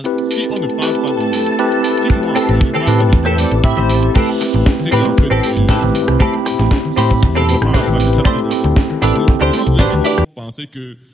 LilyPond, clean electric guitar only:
\new Staff \with { instrumentName = "Clean electric guitar" } { \time 4/4 \key a \minor \tempo 4 = 117 << { r1 | r2 r8 d''8 e''4 | r1 | r1 |
r1 | } \\ { r1 | r8 <c' g' a'>8 r16 <c' g' a'>8 r8 <c' g' a'>8 r8 <c' g' c''>8. | <c' g' a'>16 r4 r16 <c' g' b'>16 r8 <c' g' a'>16 r8 <c' g' a'>16 r8. | <c' g' a'>16 r4 r16 <c' g' c''>16 r8 <c' g' a'>16 r8 <c' g' a'>16 r8. |
<d' g' c''>16 r4 r16 <d' g' b'>16 r8 <d' g' c''>16 r8 <d' g' c''>16 r16 <e' g' d''>8 | } >> }